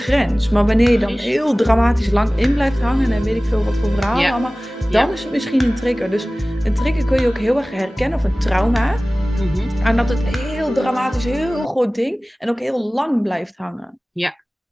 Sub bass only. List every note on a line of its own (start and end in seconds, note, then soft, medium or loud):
0.08 0.83 A1 loud
1.65 2.01 C2 loud
2.05 3.20 A1 medium
3.23 3.99 A1 loud
6.39 7.15 A1 loud
7.97 8.32 A1 loud
8.37 9.52 A1 medium
9.55 10.31 A1 loud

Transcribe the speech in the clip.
grens. Maar wanneer je dan heel dramatisch lang in blijft hangen en weet ik veel wat voor verhalen Ja. allemaal, dan Ja. is het misschien een trigger. Dus een trigger kun je ook heel erg herkennen of een trauma. Mhm. En dat het heel dramatisch, heel groot ding en ook heel lang blijft hangen.